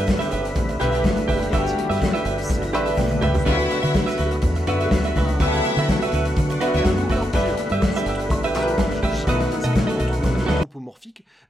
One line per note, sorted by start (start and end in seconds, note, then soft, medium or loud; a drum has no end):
0.00 0.16 G2 loud
0.00 7.29 D3 medium
0.00 0.45 G3 medium
0.00 3.43 G3 medium
0.00 10.63 B3 medium
0.00 0.46 D4 medium
0.00 0.46 E4 medium
0.00 5.36 E4 medium
0.00 0.46 B4 loud
0.07 muted clean electric guitar stroke soft
0.07 kick loud
0.07 snare loud
0.07 high conga medium
0.07 shaker medium
0.19 0.30 G4 medium
0.19 0.31 B4 medium
0.19 0.32 E5 medium
0.19 closed hi-hat medium
0.19 shaker medium
0.31 0.52 G1 medium
0.31 0.48 G4 medium
0.31 0.45 B4 medium
0.31 0.43 E5 medium
0.31 closed hi-hat medium
0.31 shaker medium
0.44 muted clean electric guitar stroke soft
0.44 closed hi-hat medium
0.44 shaker medium
0.55 0.76 A1 loud
0.55 muted clean electric guitar stroke soft
0.55 kick loud
0.55 closed hi-hat medium
0.55 muted conga medium
0.55 low conga medium
0.55 shaker medium
0.68 muted clean electric guitar stroke medium
0.68 closed hi-hat soft
0.68 shaker medium
0.79 1.00 B1 loud
0.79 1.45 G3 medium
0.79 1.45 D4 medium
0.79 1.45 E4 medium
0.79 0.93 G4 medium
0.79 0.92 B4 medium
0.79 1.45 B4 medium
0.79 0.91 E5 medium
0.79 closed hi-hat medium
0.79 shaker medium
0.92 1.03 G4 medium
0.92 1.04 B4 medium
0.92 1.04 E5 medium
0.92 closed hi-hat medium
0.92 shaker medium
1.04 1.24 G1 medium
1.04 muted clean electric guitar stroke medium
1.04 kick loud
1.04 snare loud
1.04 high conga loud
1.04 shaker medium
1.16 muted clean electric guitar stroke soft
1.16 closed hi-hat soft
1.16 high conga medium
1.16 shaker medium
1.28 1.48 F#1 loud
1.28 1.48 G4 medium
1.28 1.42 B4 medium
1.28 1.40 E5 medium
1.28 kick loud
1.28 open hi-hat medium
1.28 high conga medium
1.28 shaker medium
1.41 muted clean electric guitar stroke soft
1.41 closed hi-hat medium
1.41 shaker medium
1.51 1.73 G1 loud
1.51 2.38 G3 loud
1.51 2.39 D4 medium
1.51 2.39 E4 medium
1.51 1.59 F#4 medium
1.51 1.73 G4 medium
1.51 1.66 B4 medium
1.51 1.64 E5 medium
1.51 kick loud
1.51 closed hi-hat medium
1.51 shaker medium
1.58 2.42 G4 loud
1.66 muted clean electric guitar stroke soft
1.66 closed hi-hat soft
1.66 shaker medium
1.77 muted clean electric guitar stroke soft
1.77 closed hi-hat medium
1.77 muted conga medium
1.90 2.09 G2 loud
1.90 2.00 G4 medium
1.90 2.00 B4 medium
1.90 2.01 E5 medium
1.90 closed hi-hat soft
1.90 shaker medium
2.01 muted clean electric guitar stroke soft
2.01 kick medium
2.01 snare loud
2.01 high conga loud
2.01 shaker medium
2.13 2.23 G4 medium
2.13 2.24 B4 medium
2.13 2.25 E5 medium
2.13 closed hi-hat medium
2.13 shaker medium
2.24 2.45 G1 medium
2.24 2.41 G4 medium
2.24 2.38 B4 medium
2.24 2.37 E5 medium
2.24 closed hi-hat medium
2.24 shaker medium
2.38 muted clean electric guitar stroke medium
2.38 closed hi-hat medium
2.38 shaker medium
2.49 2.74 G1 medium
2.49 muted clean electric guitar stroke soft
2.49 kick loud
2.49 closed hi-hat medium
2.49 muted conga medium
2.49 shaker medium
2.62 muted clean electric guitar stroke medium
2.62 closed hi-hat soft
2.62 shaker medium
2.73 2.94 A1 loud
2.73 3.38 G3 medium
2.73 3.38 D4 medium
2.73 3.38 E4 medium
2.73 2.87 G4 medium
2.73 2.86 B4 medium
2.73 2.98 B4 loud
2.73 2.85 E5 medium
2.73 closed hi-hat medium
2.73 shaker medium
2.85 2.96 G4 medium
2.85 2.97 B4 medium
2.85 2.97 E5 medium
2.85 closed hi-hat soft
2.85 shaker medium
2.97 3.17 B1 medium
2.97 3.21 E5 medium
2.97 3.20 G5 medium
2.97 kick loud
2.97 snare medium
2.97 high conga medium
2.97 shaker medium
3.10 muted clean electric guitar stroke soft
3.10 high tom medium
3.10 high conga medium
3.10 shaker medium
3.21 3.42 C#2 loud
3.21 3.41 G4 medium
3.21 3.68 G4 medium
3.21 3.68 B4 medium
3.21 3.35 B4 medium
3.21 3.33 E5 loud
3.21 mid tom loud
3.21 high conga medium
3.21 shaker medium
3.34 muted clean electric guitar stroke medium
3.34 floor tom loud
3.34 shaker medium
3.45 3.66 D2 medium
3.45 4.32 D3 medium
3.45 7.30 F#3 medium
3.45 4.32 B3 medium
3.45 4.15 E4 loud
3.45 4.33 E4 medium
3.45 3.53 F4 medium
3.45 3.65 F#4 medium
3.45 3.59 B4 medium
3.45 4.15 E5 loud
3.45 3.57 E5 medium
3.45 kick loud
3.45 closed hi-hat medium
3.45 shaker medium
3.52 4.36 F#4 loud
3.59 muted clean electric guitar stroke soft
3.59 closed hi-hat medium
3.59 shaker medium
3.70 muted clean electric guitar stroke soft
3.70 closed hi-hat medium
3.70 muted conga medium
3.70 shaker medium
3.83 4.03 D3 medium
3.83 3.93 F#4 medium
3.83 3.94 B4 medium
3.83 3.94 E5 medium
3.83 closed hi-hat medium
3.83 shaker medium
3.94 muted clean electric guitar stroke soft
3.94 kick loud
3.94 snare loud
3.94 high conga medium
3.94 shaker medium
4.06 4.17 F#4 medium
4.06 4.18 B4 medium
4.06 4.19 E5 medium
4.06 closed hi-hat medium
4.06 shaker medium
4.18 4.38 D2 medium
4.18 4.35 F#4 medium
4.18 4.32 B4 medium
4.18 4.31 E5 medium
4.18 closed hi-hat medium
4.18 shaker medium
4.31 muted clean electric guitar stroke soft
4.31 closed hi-hat soft
4.31 shaker medium
4.42 4.63 E2 loud
4.42 muted clean electric guitar stroke soft
4.42 kick loud
4.42 closed hi-hat medium
4.42 muted conga medium
4.42 low conga medium
4.42 shaker medium
4.55 muted clean electric guitar stroke medium
4.55 closed hi-hat soft
4.55 shaker medium
4.67 4.87 F#2 medium
4.67 5.32 D3 medium
4.67 5.32 B3 medium
4.67 5.32 E4 medium
4.67 4.81 F#4 medium
4.67 5.32 F#4 medium
4.67 4.81 B4 medium
4.67 4.79 E5 medium
4.67 closed hi-hat medium
4.67 shaker medium
4.80 4.91 F#4 medium
4.80 4.92 B4 medium
4.80 4.93 E5 medium
4.80 closed hi-hat medium
4.80 shaker medium
4.91 5.11 D2 medium
4.91 muted clean electric guitar stroke medium
4.91 kick loud
4.91 snare loud
4.91 high conga medium
4.91 shaker medium
5.03 5.15 F#4 medium
5.03 5.17 B4 medium
5.03 5.17 E5 medium
5.03 closed hi-hat soft
5.03 high conga medium
5.03 shaker medium
5.15 5.36 C#2 loud
5.15 5.36 F#4 medium
5.15 5.30 B4 medium
5.15 5.28 E5 medium
5.15 kick medium
5.15 open hi-hat medium
5.15 high conga medium
5.15 shaker medium
5.28 muted clean electric guitar stroke soft
5.28 closed hi-hat soft
5.28 shaker medium
5.40 5.59 D2 loud
5.40 6.26 D3 medium
5.40 6.27 B3 medium
5.40 6.09 E4 loud
5.40 6.27 E4 medium
5.40 5.60 F#4 loud
5.40 7.32 F#4 medium
5.40 5.47 G4 medium
5.40 5.54 B4 medium
5.40 6.09 E5 loud
5.40 5.53 E5 medium
5.40 kick loud
5.40 closed hi-hat medium
5.40 muted conga soft
5.40 shaker medium
5.48 6.30 A4 loud
5.53 muted clean electric guitar stroke soft
5.53 snare soft
5.53 closed hi-hat soft
5.53 shaker medium
5.64 muted clean electric guitar stroke soft
5.64 closed hi-hat medium
5.64 muted conga medium
5.64 shaker medium
5.77 5.96 D3 loud
5.77 5.89 F#4 medium
5.77 5.89 B4 medium
5.77 5.90 E5 medium
5.77 closed hi-hat medium
5.77 shaker medium
5.88 kick loud
5.88 snare loud
5.88 high conga medium
5.88 shaker medium
6.02 6.12 F#4 medium
6.02 6.13 B4 medium
6.02 6.14 E5 medium
6.02 closed hi-hat medium
6.02 shaker medium
6.12 6.32 D2 medium
6.12 6.29 F#4 medium
6.12 6.27 B4 medium
6.12 6.26 E5 medium
6.12 closed hi-hat medium
6.12 shaker medium
6.25 muted clean electric guitar stroke soft
6.25 closed hi-hat medium
6.25 shaker medium
6.37 6.56 D3 loud
6.37 muted clean electric guitar stroke soft
6.37 kick loud
6.37 closed hi-hat medium
6.37 muted conga medium
6.37 shaker medium
6.50 6.60 D4 medium
6.50 6.60 D5 medium
6.50 muted clean electric guitar stroke medium
6.50 closed hi-hat soft
6.50 shaker medium
6.61 7.25 D3 medium
6.61 7.26 B3 medium
6.61 7.26 E4 medium
6.61 6.75 F#4 medium
6.61 7.26 F#4 medium
6.61 6.74 B4 loud
6.61 6.73 E5 loud
6.61 closed hi-hat medium
6.61 shaker medium
6.74 6.83 D2 loud
6.74 6.84 E4 medium
6.74 6.84 F#4 medium
6.74 6.85 B4 medium
6.74 6.86 E5 medium
6.74 6.84 E5 medium
6.74 closed hi-hat soft
6.74 shaker soft
6.85 7.05 F#2 medium
6.85 muted clean electric guitar stroke soft
6.85 kick loud
6.85 snare loud
6.85 high conga medium
6.85 shaker medium
6.97 muted clean electric guitar stroke medium
6.97 closed hi-hat soft
6.97 high conga soft
6.97 shaker medium
7.09 7.29 F#1 medium
7.09 7.29 F#4 medium
7.09 7.24 B4 medium
7.09 7.22 E5 medium
7.09 kick loud
7.09 open hi-hat medium
7.09 high conga medium
7.09 shaker medium
7.22 muted clean electric guitar stroke medium
7.22 closed hi-hat medium
7.22 shaker medium
7.33 7.53 G1 medium
7.33 9.26 D3 medium
7.33 8.20 G3 medium
7.33 9.26 G3 medium
7.33 8.20 D4 medium
7.33 9.26 E4 medium
7.33 8.20 E4 medium
7.33 7.54 G4 medium
7.33 7.49 B4 medium
7.33 8.21 B4 medium
7.33 7.47 E5 medium
7.33 kick loud
7.33 closed hi-hat medium
7.33 shaker medium
7.46 muted clean electric guitar stroke medium
7.46 snare soft
7.46 closed hi-hat soft
7.46 shaker medium
7.57 muted clean electric guitar stroke soft
7.57 closed hi-hat medium
7.57 muted conga medium
7.57 shaker medium
7.69 7.90 G2 loud
7.69 7.83 B4 medium
7.69 7.84 E5 medium
7.69 closed hi-hat medium
7.69 shaker medium
7.74 7.83 G4 soft
7.82 muted clean electric guitar stroke soft
7.82 kick loud
7.82 snare loud
7.82 high conga medium
7.82 shaker medium
7.96 8.06 G4 medium
7.96 8.07 B4 medium
7.96 8.08 E5 medium
7.96 closed hi-hat medium
7.96 shaker medium
8.06 8.31 G1 medium
8.06 8.23 G4 medium
8.06 8.21 B4 medium
8.06 8.20 E5 medium
8.06 closed hi-hat medium
8.06 shaker medium
8.19 muted clean electric guitar stroke medium
8.19 closed hi-hat soft
8.19 shaker medium
8.30 8.55 A1 medium
8.30 muted clean electric guitar stroke soft
8.30 kick loud
8.30 closed hi-hat medium
8.30 muted conga medium
8.30 low conga medium
8.30 shaker medium
8.43 8.54 G4 medium
8.43 8.55 B4 loud
8.43 8.56 E5 loud
8.43 closed hi-hat soft
8.43 shaker medium
8.54 8.74 B1 loud
8.54 9.19 G3 medium
8.54 9.19 D4 medium
8.54 9.20 E4 medium
8.54 8.72 G4 medium
8.54 8.61 A#4 medium
8.54 8.69 B4 medium
8.54 8.67 E5 medium
8.54 closed hi-hat medium
8.54 shaker medium
8.62 9.23 B4 loud
8.67 muted clean electric guitar stroke medium
8.67 closed hi-hat medium
8.67 shaker medium
8.78 8.98 G1 medium
8.78 muted clean electric guitar stroke soft
8.78 kick loud
8.78 snare loud
8.78 high conga medium
8.78 shaker medium
8.91 muted clean electric guitar stroke medium
8.91 closed hi-hat soft
8.91 high conga medium
8.91 shaker soft
9.02 9.22 A1 medium
9.02 9.22 G4 medium
9.02 9.16 B4 medium
9.02 9.15 E5 medium
9.02 kick medium
9.02 open hi-hat medium
9.02 high conga medium
9.02 shaker medium
9.15 muted clean electric guitar stroke soft
9.15 closed hi-hat soft
9.15 shaker medium
9.27 9.47 B1 loud
9.27 10.13 B2 medium
9.27 10.63 D#3 medium
9.27 10.63 A3 medium
9.27 10.14 A3 medium
9.27 10.14 D#4 medium
9.27 9.47 F#4 medium
9.27 10.63 F#4 medium
9.27 9.41 A4 medium
9.27 10.14 B4 medium
9.27 9.39 D#5 medium
9.27 kick loud
9.27 closed hi-hat medium
9.27 muted conga soft
9.27 shaker medium
9.40 muted clean electric guitar stroke medium
9.40 snare soft
9.40 closed hi-hat medium
9.40 shaker soft
9.51 muted clean electric guitar stroke soft
9.51 closed hi-hat medium
9.51 muted conga medium
9.51 shaker medium
9.64 9.83 B2 medium
9.64 9.73 F#4 soft
9.64 9.74 A4 medium
9.64 9.75 D#5 medium
9.64 closed hi-hat medium
9.64 shaker medium
9.75 muted clean electric guitar stroke soft
9.75 kick loud
9.75 snare loud
9.75 high conga medium
9.75 shaker medium
9.87 9.97 F#4 medium
9.87 9.98 A4 medium
9.87 9.99 D#5 medium
9.87 closed hi-hat medium
9.87 shaker medium
9.98 10.19 B1 medium
9.98 10.15 F#4 medium
9.98 10.11 A4 medium
9.98 10.09 D#5 medium
9.98 closed hi-hat medium
9.98 shaker medium
10.10 muted clean electric guitar stroke soft
10.10 closed hi-hat medium
10.10 shaker medium
10.23 10.43 B1 medium
10.23 muted clean electric guitar stroke soft
10.23 kick loud
10.23 snare medium
10.23 muted conga medium
10.23 low conga medium
10.23 shaker medium
10.35 muted clean electric guitar stroke medium
10.35 snare medium
10.35 shaker soft
10.46 10.63 D2 medium
10.46 10.63 B2 medium
10.46 10.63 A3 medium
10.46 10.54 D4 medium
10.46 10.60 F#4 medium
10.46 10.59 A4 medium
10.46 10.63 B4 medium
10.46 10.58 D#5 loud
10.46 snare medium
10.46 shaker soft
10.54 10.63 D#4 medium
10.59 10.63 D#5 medium